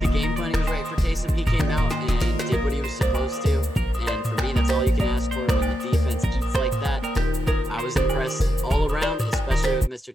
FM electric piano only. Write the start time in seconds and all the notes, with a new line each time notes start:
Already playing: D#3 A#3 F4 D#5
0.04 D#3 A#3 F4 D#5
1.59 D#3 A#3 F4 D5 G5
1.68 D#5
1.78 F5
1.91 D#5
2.20 D#3 A#3 F4 C5 D#5
2.51 A#3 A#4 D5 F5
3.00 A#3 A#4 D5 F5
4.55 A#3 A#4 D5 G5
4.99 A#3 A#4 D5 F5
5.47 A#3 A#4 D5 F5
5.56 G5
7.02 A#3 A#4 D5 G5
7.15 D#3 D#4 F4 A#4
7.95 D#3 D#4 F4 G4
9.50 D#3 D#4 F4 A#4